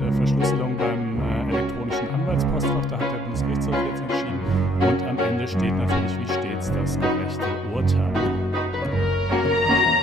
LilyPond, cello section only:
\new Staff \with { instrumentName = "Cello section" } { \clef bass \time 3/4 \key fis \major \tempo 4 = 161 cis,4 r2 | cis,4 r2 | cis,4 r2 | cis,4 r2 |
fis,4 r2 | fis,4 r2 | fis,4 r2 | fis,4 r2 |
fis,4 r2 | }